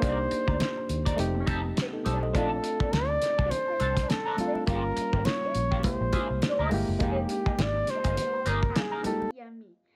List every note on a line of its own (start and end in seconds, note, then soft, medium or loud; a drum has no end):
0.00 0.26 C2 medium
0.00 0.83 A#3 medium
0.00 0.84 D4 medium
0.00 0.17 D#4 medium
0.00 0.84 D#4 medium
0.00 0.85 G4 medium
0.00 0.17 A#4 medium
0.00 1.49 C5 medium
0.00 0.17 D5 medium
0.00 kick medium
0.00 closed hi-hat medium
0.00 muted conga soft
0.31 muted clean electric guitar stroke soft
0.31 closed hi-hat medium
0.47 0.58 D2 medium
0.47 0.57 D#4 soft
0.47 0.56 A#4 soft
0.47 0.56 D5 soft
0.47 kick medium
0.60 snare medium
0.60 closed hi-hat medium
0.60 high conga medium
0.76 muted clean electric guitar stroke soft
0.89 1.13 D#2 medium
0.89 closed hi-hat medium
1.05 1.17 D#4 soft
1.05 1.17 A#4 medium
1.05 1.17 D5 medium
1.05 kick medium
1.05 closed hi-hat medium
1.16 1.42 F1 loud
1.16 1.89 A3 medium
1.16 1.90 C4 medium
1.16 1.77 D#4 medium
1.16 1.77 G4 loud
1.16 closed hi-hat medium
1.16 muted conga soft
1.35 muted clean electric guitar stroke soft
1.46 1.71 F1 medium
1.46 1.62 D#4 medium
1.46 1.62 G4 medium
1.46 1.62 A4 medium
1.46 kick medium
1.46 closed hi-hat medium
1.46 muted conga soft
1.46 low conga medium
1.63 muted clean electric guitar stroke soft
1.76 muted clean electric guitar stroke soft
1.76 snare loud
1.76 closed hi-hat medium
1.76 high conga medium
1.93 2.05 D#4 soft
1.93 2.05 A4 medium
2.05 2.35 B1 medium
2.05 2.17 D#4 soft
2.05 2.17 G4 soft
2.05 2.22 G4 medium
2.05 2.18 A4 medium
2.05 2.22 C5 medium
2.05 closed hi-hat medium
2.05 high conga medium
2.23 2.51 A4 medium
2.23 2.50 D#5 medium
2.23 high conga soft
2.33 2.58 A#1 medium
2.33 3.16 A3 medium
2.33 2.49 C4 medium
2.33 3.16 C4 medium
2.33 2.49 D4 medium
2.33 3.17 D4 medium
2.33 3.18 F4 medium
2.33 2.50 A4 medium
2.33 2.94 A4 medium
2.33 kick medium
2.33 closed hi-hat medium
2.33 muted conga soft
2.63 muted clean electric guitar stroke soft
2.63 closed hi-hat medium
2.79 2.89 C4 soft
2.79 2.89 D4 soft
2.79 2.88 A4 soft
2.79 kick medium
2.93 3.16 D2 medium
2.93 3.52 D5 loud
2.93 snare medium
2.93 closed hi-hat medium
2.93 high conga medium
3.09 muted clean electric guitar stroke soft
3.22 snare soft
3.22 closed hi-hat medium
3.38 3.49 C2 medium
3.38 3.50 C4 medium
3.38 3.50 D4 medium
3.38 3.49 A4 medium
3.38 kick medium
3.50 4.11 C5 loud
3.50 closed hi-hat medium
3.50 muted conga soft
3.50 low conga medium
3.68 muted clean electric guitar stroke soft
3.80 4.04 C2 medium
3.80 3.95 C4 medium
3.80 3.95 D4 medium
3.80 3.96 A4 medium
3.80 closed hi-hat medium
3.80 muted conga soft
3.97 muted clean electric guitar stroke soft
3.97 kick medium
3.97 snare soft
3.97 closed hi-hat medium
4.09 4.66 A4 medium
4.09 muted clean electric guitar stroke soft
4.09 snare loud
4.09 closed hi-hat medium
4.09 high conga medium
4.25 4.37 C4 medium
4.25 4.37 D4 medium
4.25 4.37 A#4 medium
4.37 4.59 A3 medium
4.37 4.60 C4 medium
4.37 4.60 D4 medium
4.37 4.61 F4 medium
4.37 muted clean electric guitar stroke soft
4.37 closed hi-hat medium
4.37 high conga medium
4.55 muted clean electric guitar stroke soft
4.55 high conga soft
4.66 4.91 G1 medium
4.66 5.49 G3 medium
4.66 4.82 A#3 medium
4.66 5.49 A#3 medium
4.66 5.50 C#4 medium
4.66 4.82 F4 medium
4.66 5.51 F4 medium
4.66 4.83 G4 medium
4.66 5.26 A#4 medium
4.66 kick loud
4.66 closed hi-hat medium
4.66 muted conga soft
4.96 muted clean electric guitar stroke soft
4.96 muted fingered electric bass stroke soft
4.96 closed hi-hat medium
5.13 5.23 G#1 medium
5.13 5.22 A#3 soft
5.13 5.22 F4 soft
5.13 5.22 G4 soft
5.13 kick medium
5.25 5.83 C#5 medium
5.25 muted clean electric guitar stroke soft
5.25 snare medium
5.25 closed hi-hat medium
5.25 high conga medium
5.42 muted clean electric guitar stroke soft
5.55 5.84 A#1 medium
5.55 closed hi-hat medium
5.71 5.83 A#3 medium
5.71 5.83 F4 medium
5.71 5.82 G4 medium
5.71 kick medium
5.83 5.98 C2 loud
5.83 6.55 G#3 medium
5.83 6.56 A#3 medium
5.83 6.56 E4 medium
5.83 6.67 C5 medium
5.83 kick medium
5.83 closed hi-hat medium
5.83 muted conga soft
5.87 6.57 G4 medium
6.01 6.11 A#1 medium
6.01 muted clean electric guitar stroke soft
6.13 6.28 A#3 medium
6.13 6.28 E4 medium
6.13 6.28 G#4 medium
6.13 kick medium
6.13 closed hi-hat medium
6.13 muted conga soft
6.13 low conga medium
6.30 6.40 C2 medium
6.42 muted clean electric guitar stroke soft
6.42 snare loud
6.42 closed hi-hat medium
6.42 high conga medium
6.59 6.69 D2 medium
6.59 6.70 A#3 medium
6.59 6.70 E4 medium
6.59 6.70 A#4 medium
6.70 6.85 G1 medium
6.70 6.92 G#3 medium
6.70 6.93 A#3 medium
6.70 6.93 E4 medium
6.70 muted clean electric guitar stroke soft
6.70 open hi-hat medium
6.70 high conga medium
6.74 6.94 G4 medium
6.88 6.98 F#1 medium
6.88 muted clean electric guitar stroke soft
6.88 high conga soft
6.99 7.24 F1 medium
6.99 7.82 G#3 medium
6.99 7.15 A#3 medium
6.99 7.82 A#3 medium
6.99 7.16 D#4 medium
6.99 7.83 D#4 medium
6.99 7.83 G4 medium
6.99 7.16 G#4 medium
6.99 kick medium
6.99 closed hi-hat medium
6.99 muted conga soft
7.04 7.64 G4 medium
7.29 muted clean electric guitar stroke soft
7.29 closed hi-hat medium
7.46 7.55 A#3 soft
7.46 7.55 D#4 soft
7.46 7.55 G#4 soft
7.46 kick medium
7.58 7.82 G#1 medium
7.58 7.92 D5 loud
7.58 muted clean electric guitar stroke soft
7.58 snare medium
7.58 closed hi-hat medium
7.58 high conga medium
7.76 muted clean electric guitar stroke soft
7.87 8.50 C5 medium
7.87 snare soft
7.87 closed hi-hat medium
8.04 8.15 G1 medium
8.04 8.16 A#3 medium
8.04 8.15 D#4 medium
8.04 8.15 G#4 medium
8.04 kick medium
8.04 closed hi-hat medium
8.17 closed hi-hat medium
8.17 muted conga soft
8.17 low conga medium
8.34 muted clean electric guitar stroke soft
8.46 8.70 G1 medium
8.46 8.60 A#3 medium
8.46 8.61 D#4 medium
8.46 8.61 G#4 medium
8.46 8.78 A#4 medium
8.46 closed hi-hat medium
8.46 muted conga soft
8.63 muted clean electric guitar stroke soft
8.63 kick medium
8.74 9.05 G#4 medium
8.74 muted clean electric guitar stroke soft
8.74 snare loud
8.74 closed hi-hat medium
8.74 high conga medium
8.92 9.02 A#3 soft
8.92 9.03 D#4 medium
8.92 9.02 A#4 medium
9.03 9.25 G#3 medium
9.03 9.26 A#3 medium
9.03 9.26 D#4 medium
9.03 9.27 G4 medium
9.03 9.31 A4 medium
9.03 muted clean electric guitar stroke soft
9.03 closed hi-hat medium
9.03 high conga medium
9.20 muted clean electric guitar stroke soft
9.20 high conga soft